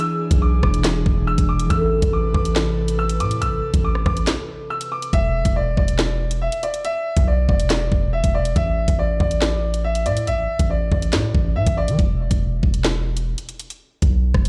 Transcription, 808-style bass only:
0, 0, Header, 1, 2, 480
1, 0, Start_track
1, 0, Key_signature, 0, "minor"
1, 0, Tempo, 428571
1, 1906, Time_signature, 4, 2, 24, 8
1, 16227, End_track
2, 0, Start_track
2, 0, Title_t, "808-style bass"
2, 0, Program_c, 0, 38
2, 346, Note_on_c, 0, 35, 108
2, 692, Note_off_c, 0, 35, 0
2, 706, Note_on_c, 0, 28, 111
2, 1167, Note_off_c, 0, 28, 0
2, 1187, Note_on_c, 0, 28, 99
2, 1532, Note_off_c, 0, 28, 0
2, 1547, Note_on_c, 0, 28, 102
2, 1892, Note_off_c, 0, 28, 0
2, 1907, Note_on_c, 0, 33, 111
2, 2252, Note_off_c, 0, 33, 0
2, 2266, Note_on_c, 0, 33, 108
2, 2612, Note_off_c, 0, 33, 0
2, 2626, Note_on_c, 0, 33, 108
2, 3586, Note_on_c, 0, 45, 99
2, 3603, Note_off_c, 0, 33, 0
2, 3826, Note_on_c, 0, 33, 101
2, 3843, Note_off_c, 0, 45, 0
2, 4055, Note_off_c, 0, 33, 0
2, 4186, Note_on_c, 0, 33, 109
2, 4532, Note_off_c, 0, 33, 0
2, 4546, Note_on_c, 0, 33, 109
2, 4786, Note_off_c, 0, 33, 0
2, 5746, Note_on_c, 0, 28, 115
2, 6092, Note_off_c, 0, 28, 0
2, 6106, Note_on_c, 0, 28, 105
2, 6452, Note_off_c, 0, 28, 0
2, 6466, Note_on_c, 0, 28, 108
2, 7273, Note_off_c, 0, 28, 0
2, 8026, Note_on_c, 0, 35, 102
2, 8372, Note_off_c, 0, 35, 0
2, 8386, Note_on_c, 0, 28, 110
2, 8847, Note_off_c, 0, 28, 0
2, 8867, Note_on_c, 0, 28, 104
2, 9213, Note_off_c, 0, 28, 0
2, 9227, Note_on_c, 0, 28, 102
2, 9572, Note_off_c, 0, 28, 0
2, 9586, Note_on_c, 0, 33, 117
2, 9932, Note_off_c, 0, 33, 0
2, 9946, Note_on_c, 0, 33, 107
2, 10292, Note_off_c, 0, 33, 0
2, 10306, Note_on_c, 0, 33, 111
2, 11267, Note_on_c, 0, 45, 100
2, 11283, Note_off_c, 0, 33, 0
2, 11507, Note_on_c, 0, 33, 100
2, 11524, Note_off_c, 0, 45, 0
2, 11735, Note_off_c, 0, 33, 0
2, 11866, Note_on_c, 0, 33, 101
2, 12212, Note_off_c, 0, 33, 0
2, 12226, Note_on_c, 0, 33, 111
2, 12467, Note_on_c, 0, 45, 98
2, 12484, Note_off_c, 0, 33, 0
2, 12695, Note_off_c, 0, 45, 0
2, 12707, Note_on_c, 0, 33, 105
2, 12946, Note_on_c, 0, 45, 103
2, 12963, Note_off_c, 0, 33, 0
2, 13060, Note_off_c, 0, 45, 0
2, 13066, Note_on_c, 0, 33, 110
2, 13307, Note_on_c, 0, 52, 98
2, 13324, Note_off_c, 0, 33, 0
2, 13421, Note_off_c, 0, 52, 0
2, 13427, Note_on_c, 0, 28, 108
2, 13772, Note_off_c, 0, 28, 0
2, 13786, Note_on_c, 0, 28, 107
2, 14132, Note_off_c, 0, 28, 0
2, 14146, Note_on_c, 0, 28, 105
2, 14953, Note_off_c, 0, 28, 0
2, 15706, Note_on_c, 0, 35, 101
2, 16052, Note_off_c, 0, 35, 0
2, 16066, Note_on_c, 0, 28, 104
2, 16227, Note_off_c, 0, 28, 0
2, 16227, End_track
0, 0, End_of_file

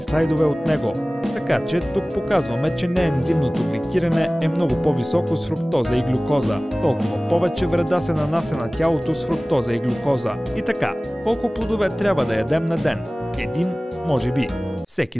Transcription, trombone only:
0, 0, Header, 1, 2, 480
1, 0, Start_track
1, 0, Tempo, 576369
1, 67, Time_signature, 5, 2, 24, 8
1, 12365, End_track
2, 0, Start_track
2, 0, Title_t, "Trombone"
2, 0, Program_c, 0, 57
2, 58, Note_on_c, 0, 54, 90
2, 296, Note_on_c, 0, 52, 78
2, 308, Note_off_c, 0, 54, 0
2, 780, Note_on_c, 0, 58, 87
2, 792, Note_off_c, 0, 52, 0
2, 1255, Note_off_c, 0, 58, 0
2, 1260, Note_on_c, 0, 56, 86
2, 1500, Note_on_c, 0, 54, 82
2, 1512, Note_off_c, 0, 56, 0
2, 1736, Note_on_c, 0, 56, 85
2, 1748, Note_off_c, 0, 54, 0
2, 1972, Note_off_c, 0, 56, 0
2, 1977, Note_on_c, 0, 52, 81
2, 2317, Note_off_c, 0, 52, 0
2, 2459, Note_on_c, 0, 61, 93
2, 2644, Note_off_c, 0, 61, 0
2, 2644, Note_on_c, 0, 61, 62
2, 2699, Note_on_c, 0, 59, 90
2, 2712, Note_off_c, 0, 61, 0
2, 2938, Note_on_c, 0, 61, 88
2, 2951, Note_off_c, 0, 59, 0
2, 3303, Note_off_c, 0, 61, 0
2, 3419, Note_on_c, 0, 64, 94
2, 3664, Note_on_c, 0, 61, 97
2, 3677, Note_off_c, 0, 64, 0
2, 3903, Note_off_c, 0, 61, 0
2, 3908, Note_on_c, 0, 59, 88
2, 4595, Note_off_c, 0, 59, 0
2, 4863, Note_on_c, 0, 58, 79
2, 5102, Note_on_c, 0, 56, 84
2, 5114, Note_off_c, 0, 58, 0
2, 5573, Note_off_c, 0, 56, 0
2, 5578, Note_on_c, 0, 63, 89
2, 5814, Note_on_c, 0, 58, 84
2, 5827, Note_off_c, 0, 63, 0
2, 6292, Note_on_c, 0, 60, 83
2, 6305, Note_off_c, 0, 58, 0
2, 6781, Note_off_c, 0, 60, 0
2, 6794, Note_on_c, 0, 54, 67
2, 7030, Note_on_c, 0, 56, 68
2, 7042, Note_off_c, 0, 54, 0
2, 7268, Note_on_c, 0, 59, 72
2, 7280, Note_off_c, 0, 56, 0
2, 7438, Note_off_c, 0, 59, 0
2, 7443, Note_on_c, 0, 59, 53
2, 7507, Note_on_c, 0, 58, 67
2, 7519, Note_off_c, 0, 59, 0
2, 7748, Note_on_c, 0, 56, 63
2, 7760, Note_off_c, 0, 58, 0
2, 7981, Note_off_c, 0, 56, 0
2, 7986, Note_on_c, 0, 56, 74
2, 8232, Note_on_c, 0, 58, 79
2, 8245, Note_off_c, 0, 56, 0
2, 8470, Note_on_c, 0, 59, 77
2, 8483, Note_off_c, 0, 58, 0
2, 8714, Note_on_c, 0, 56, 79
2, 8726, Note_off_c, 0, 59, 0
2, 9198, Note_on_c, 0, 54, 71
2, 9210, Note_off_c, 0, 56, 0
2, 9435, Note_on_c, 0, 56, 79
2, 9448, Note_off_c, 0, 54, 0
2, 9917, Note_on_c, 0, 59, 72
2, 9929, Note_off_c, 0, 56, 0
2, 10082, Note_off_c, 0, 59, 0
2, 10087, Note_on_c, 0, 59, 58
2, 10150, Note_on_c, 0, 58, 79
2, 10163, Note_off_c, 0, 59, 0
2, 10383, Note_off_c, 0, 58, 0
2, 10388, Note_on_c, 0, 56, 71
2, 10638, Note_on_c, 0, 54, 76
2, 10650, Note_off_c, 0, 56, 0
2, 10882, Note_on_c, 0, 58, 84
2, 10894, Note_off_c, 0, 54, 0
2, 11116, Note_off_c, 0, 58, 0
2, 11122, Note_on_c, 0, 59, 86
2, 11599, Note_on_c, 0, 58, 83
2, 11611, Note_off_c, 0, 59, 0
2, 11828, Note_on_c, 0, 59, 87
2, 11840, Note_off_c, 0, 58, 0
2, 12067, Note_off_c, 0, 59, 0
2, 12072, Note_on_c, 0, 63, 84
2, 12294, Note_off_c, 0, 63, 0
2, 12365, End_track
0, 0, End_of_file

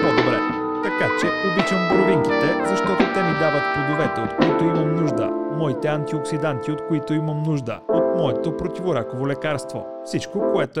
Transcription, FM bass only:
0, 0, Header, 1, 2, 480
1, 0, Start_track
1, 0, Key_signature, -1, "minor"
1, 0, Tempo, 705882
1, 1545, Time_signature, 4, 2, 24, 8
1, 7240, End_track
2, 0, Start_track
2, 0, Title_t, "FM bass"
2, 0, Program_c, 0, 39
2, 13, Note_on_c, 0, 33, 93
2, 294, Note_off_c, 0, 33, 0
2, 339, Note_on_c, 0, 35, 89
2, 545, Note_off_c, 0, 35, 0
2, 835, Note_on_c, 0, 33, 91
2, 1034, Note_off_c, 0, 33, 0
2, 1307, Note_on_c, 0, 40, 117
2, 1841, Note_off_c, 0, 40, 0
2, 1937, Note_on_c, 0, 31, 100
2, 2216, Note_off_c, 0, 31, 0
2, 2258, Note_on_c, 0, 29, 93
2, 2465, Note_off_c, 0, 29, 0
2, 2746, Note_on_c, 0, 31, 87
2, 2949, Note_off_c, 0, 31, 0
2, 2990, Note_on_c, 0, 38, 98
2, 3192, Note_off_c, 0, 38, 0
2, 3227, Note_on_c, 0, 39, 98
2, 3430, Note_off_c, 0, 39, 0
2, 7240, End_track
0, 0, End_of_file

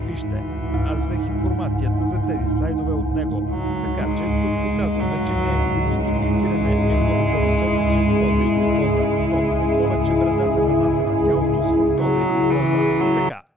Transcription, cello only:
0, 0, Header, 1, 2, 480
1, 0, Start_track
1, 0, Time_signature, 4, 2, 24, 8
1, 0, Key_signature, 4, "minor"
1, 0, Tempo, 1000000
1, 6382, End_track
2, 0, Start_track
2, 0, Title_t, "Cello"
2, 0, Program_c, 0, 42
2, 4, Note_on_c, 0, 52, 63
2, 942, Note_off_c, 0, 52, 0
2, 1678, Note_on_c, 0, 54, 80
2, 1921, Note_on_c, 0, 56, 92
2, 1928, Note_off_c, 0, 54, 0
2, 2398, Note_on_c, 0, 54, 84
2, 2405, Note_off_c, 0, 56, 0
2, 2882, Note_on_c, 0, 56, 86
2, 2889, Note_off_c, 0, 54, 0
2, 5280, Note_off_c, 0, 56, 0
2, 5754, Note_on_c, 0, 54, 86
2, 6003, Note_on_c, 0, 52, 86
2, 6011, Note_off_c, 0, 54, 0
2, 6242, Note_on_c, 0, 54, 80
2, 6249, Note_off_c, 0, 52, 0
2, 6382, Note_off_c, 0, 54, 0
2, 6382, End_track
0, 0, End_of_file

